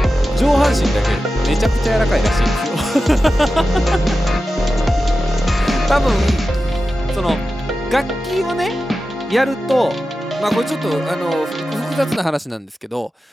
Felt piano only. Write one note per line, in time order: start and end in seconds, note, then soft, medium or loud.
0.04 0.57 C5 loud
0.64 1.17 C5 medium
1.25 1.52 A#4 loud
1.65 3.18 A#4 loud
3.26 3.79 A#4 loud
3.87 4.39 C5 loud
4.47 4.74 D#5 medium
4.87 6.40 F5 loud
6.48 7.01 C5 medium
7.09 7.61 C5 medium
7.69 7.96 A#4 medium
8.09 9.63 A#4 medium
9.70 10.23 C#5 medium
10.31 10.83 D#5 medium
10.91 11.18 C#5 medium
11.32 12.17 C5 medium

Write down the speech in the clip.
上半身だけめちゃくちゃ柔らかいらしいんですよ多分その楽器をねやるとまあこれちょっとあの複雑な話なんですけど